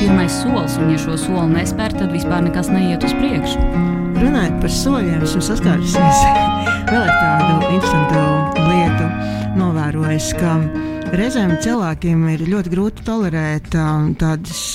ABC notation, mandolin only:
X:1
M:4/4
L:1/16
Q:"Swing" 1/4=82
K:F#
V:1 name="Mandolin"
z16 | z16 | c2 d2 e f e2 d c B2 c2 d2- | d2 z12 z2 |]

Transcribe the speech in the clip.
pirmais solis, un ja šo soli nespēr, tad vispār nekas neiet uz priekšu. Runājot par soļiem, esmu saskārusies vēl ar tādu interesantu lietu, novērojis, ka reizēm cilvēkiem ir ļoti grūti tolerēt um, tādas